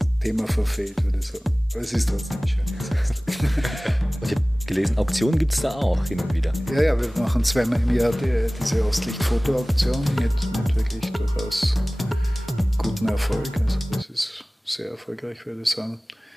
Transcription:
0.01 kick loud
0.01 cabasa soft
0.25 cabasa medium
0.38 cabasa soft
0.49 kick loud
0.49 cabasa soft
0.74 cabasa medium
0.86 cabasa soft
0.98 kick loud
0.98 cabasa soft
1.22 cabasa medium
1.35 cabasa soft
1.46 kick loud
1.46 cabasa soft
1.70 cabasa medium
1.83 cabasa soft
1.94 kick loud
1.94 cabasa soft
2.08 high conga medium
2.08 low conga medium
2.19 cabasa medium
2.30 high conga medium
2.30 low conga medium
2.30 cabasa soft
2.43 kick medium
2.43 cabasa soft
2.66 high conga medium
2.66 cabasa medium
2.80 low conga medium
2.80 cabasa soft
2.91 kick loud
2.91 cabasa soft
3.16 cabasa medium
3.28 high conga loud
3.28 cabasa soft
3.40 kick medium
3.40 cabasa soft
3.64 cabasa medium
3.77 cabasa soft
3.88 kick loud
3.88 cabasa soft
4.01 high conga medium
4.01 low conga medium
4.12 cabasa medium
4.25 high conga medium
4.25 low conga medium
4.25 cabasa soft
4.36 kick medium
4.36 cabasa soft
4.61 cabasa medium
4.73 cabasa soft
4.85 kick loud
4.85 high conga medium
4.85 cabasa soft
5.09 high conga medium
5.09 cabasa medium
5.22 cabasa soft
5.33 kick medium
5.33 cabasa soft
5.57 low conga medium
5.57 cabasa medium
5.70 cabasa soft
5.82 kick loud
5.82 cabasa soft
5.94 high conga medium
5.94 low conga medium
6.06 cabasa medium
6.18 high conga medium
6.18 low conga medium
6.18 cabasa soft
6.30 kick medium
6.30 cabasa soft
6.54 high conga soft
6.54 cabasa medium
6.67 low conga medium
6.67 cabasa soft
6.78 kick loud
6.78 cabasa soft
7.03 cabasa medium
7.16 high conga medium
7.16 cabasa soft
7.27 kick medium
7.27 cabasa soft
7.52 cabasa medium
7.65 cabasa soft
7.75 kick loud
7.75 cabasa soft
7.88 high conga medium
7.88 low conga medium
8.00 cabasa medium
8.12 high conga medium
8.12 low conga medium
8.12 cabasa soft
8.24 kick medium
8.24 cabasa soft
8.48 cabasa medium
8.61 low conga medium
8.61 cabasa soft
8.72 kick loud
8.72 high conga medium
8.72 cabasa soft
8.97 high conga medium
8.97 cabasa medium
9.09 cabasa soft
9.21 kick loud
9.21 cabasa soft
9.45 low conga medium
9.45 cabasa medium
9.58 cabasa soft
9.69 kick loud
9.69 cabasa medium
9.81 closed hi-hat soft
9.81 high conga medium
9.81 low conga medium
9.81 cabasa soft
9.94 open hi-hat medium
10.05 closed hi-hat medium
10.05 mid tom medium
10.05 high conga medium
10.05 low conga medium
10.05 cabasa medium
10.17 kick loud
10.17 cross-stick loud
10.17 cabasa medium
10.30 closed hi-hat soft
10.30 cabasa soft
10.42 open hi-hat medium
10.42 high conga medium
10.54 closed hi-hat medium
10.54 mid tom medium
10.54 low conga medium
10.54 cabasa medium
10.66 kick loud
10.66 cabasa medium
10.79 closed hi-hat soft
10.79 cabasa soft
10.90 open hi-hat medium
11.03 closed hi-hat medium
11.03 high conga loud
11.03 cabasa medium
11.14 kick loud
11.14 cross-stick loud
11.14 cabasa medium
11.28 closed hi-hat soft
11.28 cabasa soft
11.39 open hi-hat medium
11.52 closed hi-hat medium
11.52 cabasa medium
11.63 kick loud
11.63 cabasa medium
11.76 closed hi-hat soft
11.76 high conga medium
11.76 low conga medium
11.76 cabasa soft
11.87 open hi-hat medium
11.99 closed hi-hat medium
11.99 mid tom medium
11.99 high conga medium
11.99 low conga loud
11.99 cabasa medium
12.11 kick loud
12.11 cross-stick loud
12.11 cabasa medium
12.24 open hi-hat medium
12.24 cabasa soft
12.36 open hi-hat medium
12.48 closed hi-hat medium
12.48 mid tom medium
12.48 cabasa medium
12.58 kick loud
12.58 high conga medium
12.58 cabasa medium
12.73 closed hi-hat soft
12.73 cabasa soft
12.83 mid tom medium
12.83 open hi-hat medium
12.83 high conga loud
12.97 closed hi-hat medium
12.97 cabasa medium
13.08 kick loud
13.08 cross-stick loud
13.08 cabasa medium
13.21 closed hi-hat soft
13.21 cabasa soft
13.32 open hi-hat medium
13.32 low conga loud
13.45 closed hi-hat medium
13.45 cabasa medium
13.56 kick loud
13.56 cabasa medium
13.67 closed hi-hat soft
13.67 high conga loud
13.67 low conga medium
13.67 cabasa soft
13.81 open hi-hat medium
13.92 closed hi-hat medium
13.92 mid tom medium
13.92 high conga medium
13.92 low conga medium
13.92 cabasa medium

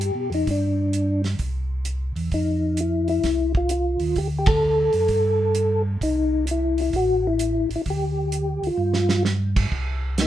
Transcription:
0.00 0.11 G2 medium
0.00 0.30 G4 medium
0.00 closed hi-hat soft
0.15 0.30 B2 medium
0.30 0.45 F2 medium
0.30 open hi-hat soft
0.34 0.49 D#4 medium
0.47 1.36 G2 medium
0.47 1.22 D4 medium
0.47 kick soft
0.47 open hi-hat soft
0.93 closed hi-hat soft
1.24 snare soft
1.24 open hi-hat soft
1.39 2.12 C2 medium
1.39 kick soft
1.39 open hi-hat soft
1.85 closed hi-hat soft
2.16 2.30 E2 medium
2.16 open hi-hat soft
2.31 3.20 F2 medium
2.31 2.80 D#4 medium
2.31 kick soft
2.31 open hi-hat soft
2.77 3.08 E4 medium
2.77 closed hi-hat medium
3.08 3.52 E4 medium
3.08 open hi-hat soft
3.24 3.97 C2 medium
3.24 kick soft
3.24 snare soft
3.24 open hi-hat soft
3.55 3.70 F4 medium
3.55 kick soft
3.69 4.18 F4 medium
3.69 closed hi-hat medium
4.00 4.15 D#2 medium
4.00 open hi-hat soft
4.16 4.90 D2 medium
4.16 4.27 G4 medium
4.16 kick soft
4.16 open hi-hat soft
4.39 4.48 G4 medium
4.46 5.82 A4 medium
4.46 kick medium
4.46 ride medium
4.93 5.08 F#2 medium
4.93 open hi-hat soft
5.08 5.97 G2 medium
5.08 kick soft
5.08 open hi-hat soft
5.55 closed hi-hat medium
6.01 6.90 C2 medium
6.01 6.45 D#4 medium
6.01 kick soft
6.01 open hi-hat soft
6.47 closed hi-hat soft
6.51 6.80 E4 medium
6.78 6.96 E4 medium
6.78 open hi-hat soft
6.93 7.67 A1 medium
6.93 7.27 F#4 medium
6.93 kick soft
6.93 open hi-hat soft
7.27 7.69 E4 medium
7.39 closed hi-hat medium
7.70 7.78 A1 soft
7.70 open hi-hat soft
7.76 7.82 E4 medium
7.86 8.59 D2 medium
7.86 kick soft
7.86 open hi-hat soft
7.90 8.68 G4 medium
8.32 closed hi-hat soft
8.62 8.70 D2 soft
8.62 open hi-hat soft
8.67 9.23 F4 medium
8.78 9.67 G2 medium
8.94 snare medium
9.09 snare medium
9.25 snare medium
9.56 kick medium
9.56 crash medium
9.72 10.27 C2 medium
9.72 kick soft
10.18 10.27 D#4 medium
10.18 snare medium
10.18 closed hi-hat medium
10.22 10.27 A#3 medium

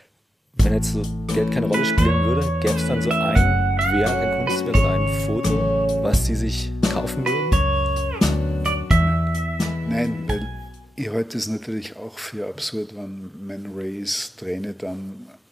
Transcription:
0.59 1.65 A1 medium
0.59 1.93 A2 medium
0.59 kick loud
0.59 closed hi-hat medium
1.04 closed hi-hat medium
1.28 1.71 E3 medium
1.28 1.71 A3 medium
1.28 1.71 C#4 medium
1.28 1.71 E4 medium
1.28 cross-stick medium
1.28 closed hi-hat medium
1.72 1.98 C#4 soft
1.72 1.97 E4 medium
1.72 1.98 B4 medium
1.72 closed hi-hat medium
1.98 3.31 E2 medium
1.98 3.04 E2 medium
1.98 2.79 C#5 medium
1.98 kick medium
1.98 closed hi-hat medium
2.41 closed hi-hat medium
2.66 3.33 E3 soft
2.66 3.34 A3 medium
2.66 3.34 C#4 medium
2.66 3.35 E4 medium
2.66 cross-stick loud
2.66 closed hi-hat medium
2.79 3.15 B4 medium
3.11 3.35 E5 medium
3.11 closed hi-hat medium
3.35 4.42 F#1 medium
3.35 4.70 F#2 medium
3.35 3.78 F#5 loud
3.35 kick loud
3.35 closed hi-hat medium
3.79 4.51 F#5 medium
3.79 closed hi-hat medium
4.04 4.47 F#3 medium
4.04 4.48 A3 medium
4.04 4.48 C#4 medium
4.04 4.47 F#4 medium
4.04 cross-stick medium
4.04 closed hi-hat medium
4.47 4.75 C#4 soft
4.47 4.74 F#4 medium
4.47 4.54 B4 medium
4.47 closed hi-hat medium
4.74 5.34 G#1 medium
4.74 6.08 C#3 medium
4.74 5.84 C#5 medium
4.74 kick medium
4.74 closed hi-hat medium
5.19 closed hi-hat medium
5.43 6.04 A1 medium
5.43 6.11 F#3 medium
5.43 6.11 A3 medium
5.43 6.11 C#4 medium
5.43 6.12 F#4 medium
5.43 cross-stick loud
5.43 closed hi-hat medium
5.89 closed hi-hat medium
6.13 7.19 B1 medium
6.13 7.47 B2 medium
6.13 kick loud
6.13 closed hi-hat medium
6.58 closed hi-hat medium
6.82 7.25 F#3 medium
6.82 7.25 B3 medium
6.82 7.26 D4 medium
6.82 7.25 F#4 medium
6.82 snare loud
6.82 closed hi-hat medium
7.26 7.52 D4 soft
7.26 7.51 F#4 medium
7.26 7.53 B4 medium
7.26 closed hi-hat medium
7.52 8.11 C#2 medium
7.52 8.86 F#2 medium
7.52 8.18 C#5 medium
7.52 kick medium
7.52 closed hi-hat medium
7.96 closed hi-hat medium
8.21 8.81 D2 medium
8.21 8.63 F#3 soft
8.21 8.64 B3 medium
8.21 8.64 D4 medium
8.21 8.64 F#4 medium
8.21 snare loud
8.21 closed hi-hat medium
8.65 8.91 D4 soft
8.65 8.90 F#4 medium
8.65 8.73 D5 medium
8.65 closed hi-hat medium
8.91 9.96 E2 medium
8.91 10.24 E2 medium
8.91 10.25 E5 medium
8.91 kick loud
8.91 closed hi-hat medium
9.34 closed hi-hat medium
9.59 10.26 E3 medium
9.59 10.27 G#3 medium
9.59 10.27 B3 medium
9.59 10.27 E4 medium
9.59 snare medium
9.59 closed hi-hat medium
10.04 closed hi-hat medium
10.29 11.35 B1 medium
10.29 11.62 B2 medium
10.29 11.38 G#5 medium
10.29 kick medium
10.29 closed hi-hat medium
10.74 closed hi-hat medium
10.98 11.65 E3 medium
10.98 11.65 G#3 medium
10.98 11.65 B3 medium
10.98 11.66 E4 medium
10.98 snare loud
10.98 closed hi-hat medium
11.43 closed hi-hat soft

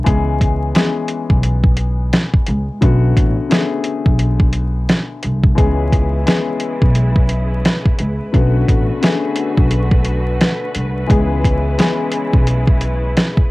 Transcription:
0.04 0.71 C#2 loud
0.04 0.54 E3 medium
0.04 0.55 G#3 medium
0.04 0.55 B3 medium
0.04 0.55 C#4 medium
0.04 0.55 G#4 medium
0.04 kick loud
0.04 closed hi-hat medium
0.41 kick medium
0.41 closed hi-hat medium
0.74 1.71 E3 medium
0.74 1.71 G#3 medium
0.74 1.71 B3 medium
0.74 1.72 C#4 medium
0.74 1.72 G#4 medium
0.74 snare loud
0.74 closed hi-hat loud
1.08 closed hi-hat medium
1.30 2.09 B1 medium
1.30 kick loud
1.43 closed hi-hat medium
1.64 kick medium
1.77 closed hi-hat medium
2.13 snare loud
2.13 closed hi-hat medium
2.34 kick medium
2.47 2.66 C#2 loud
2.47 closed hi-hat medium
2.81 3.14 B1 loud
2.81 3.31 D3 medium
2.81 3.31 A3 medium
2.81 3.31 B3 medium
2.81 3.32 C#4 medium
2.81 3.32 F#4 medium
2.81 kick loud
2.81 closed hi-hat medium
3.17 3.35 A1 loud
3.17 kick medium
3.17 closed hi-hat medium
3.49 4.46 D3 medium
3.49 4.46 A3 medium
3.49 4.47 B3 medium
3.49 4.47 C#4 medium
3.49 4.47 G#4 medium
3.49 snare loud
3.49 closed hi-hat loud
3.84 closed hi-hat medium
4.06 4.85 B1 medium
4.06 kick loud
4.19 closed hi-hat medium
4.40 kick medium
4.53 closed hi-hat medium
4.89 snare loud
4.89 closed hi-hat medium
5.23 5.55 C2 medium
5.23 closed hi-hat medium
5.43 kick loud
5.55 6.23 C#2 loud
5.55 8.32 C#3 medium
5.55 6.06 E3 medium
5.55 6.06 G#3 medium
5.55 8.32 G#3 medium
5.55 6.06 B3 medium
5.55 6.07 C#4 medium
5.55 8.32 E4 medium
5.55 6.07 G#4 medium
5.55 13.51 B4 medium
5.55 kick loud
5.55 closed hi-hat medium
5.93 kick medium
5.93 closed hi-hat medium
6.26 7.22 E3 medium
6.26 7.23 G#3 medium
6.26 7.23 B3 medium
6.26 7.23 C#4 medium
6.26 7.24 G#4 medium
6.26 snare loud
6.26 closed hi-hat medium
6.60 closed hi-hat medium
6.82 7.61 B1 medium
6.82 kick loud
6.95 closed hi-hat medium
7.16 kick medium
7.29 closed hi-hat medium
7.65 snare loud
7.65 closed hi-hat medium
7.85 kick medium
7.99 8.18 C#2 medium
7.99 closed hi-hat medium
8.33 8.65 B1 loud
8.33 8.82 D3 medium
8.33 11.06 D3 medium
8.33 11.06 A3 medium
8.33 8.83 A3 medium
8.33 8.83 B3 medium
8.33 8.84 C#4 medium
8.33 11.06 F#4 medium
8.33 8.84 F#4 medium
8.33 kick loud
8.33 closed hi-hat medium
8.68 8.87 A1 loud
8.68 kick medium
8.68 closed hi-hat medium
9.01 9.98 D3 medium
9.01 9.98 A3 medium
9.01 9.99 B3 medium
9.01 9.99 C#4 medium
9.01 9.99 G#4 medium
9.01 snare loud
9.01 closed hi-hat medium
9.36 closed hi-hat medium
9.58 10.37 B1 medium
9.58 kick loud
9.71 closed hi-hat medium
9.92 kick medium
10.05 closed hi-hat medium
10.41 snare loud
10.41 closed hi-hat medium
10.75 11.07 C2 medium
10.75 closed hi-hat medium
11.07 11.75 C#2 loud
11.07 13.51 C#3 medium
11.07 11.58 E3 medium
11.07 11.58 G#3 medium
11.07 13.51 G#3 medium
11.07 11.58 B3 medium
11.07 11.59 C#4 medium
11.07 13.51 E4 medium
11.07 11.59 G#4 medium
11.07 kick loud
11.07 closed hi-hat medium
11.44 kick medium
11.44 closed hi-hat medium
11.78 12.74 E3 medium
11.78 12.74 G#3 medium
11.78 12.75 B3 medium
11.78 12.75 C#4 medium
11.78 12.76 G#4 medium
11.78 snare loud
11.78 closed hi-hat loud
12.12 closed hi-hat medium
12.33 13.13 B1 medium
12.33 kick loud
12.47 closed hi-hat medium
12.67 kick medium
12.81 closed hi-hat medium
13.17 snare loud
13.17 closed hi-hat medium
13.37 kick medium

